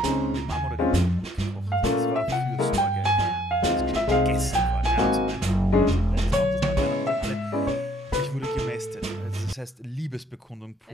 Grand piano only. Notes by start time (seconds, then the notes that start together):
Already playing: A#5
0.04 G#3 C4 C#4 D#4
0.52 G#5
0.79 G#3 C4 C#4 F4
1.72 F5
1.84 A3 A#3 C#4 F4
2.16 E5
2.32 F#5
2.59 G#3 A#3 E4 A#4
2.78 G5
3.05 G#5
3.51 F5
3.62 G#3 C4 D#4 F4
3.96 E5
4.08 G#3 C4 D#4 G#4 F5
4.55 G5
4.85 G#5
4.98 A#3 C4 D#4 F#4
5.73 G#3 C#4 D4 G#4
6.33 C#5
6.63 C#5
6.77 G#3 B3 C#4 E4 C#5
7.07 E5
7.52 G#3 B3 C#4 E4 D5
7.67 C#5
8.12 B4
8.42 A4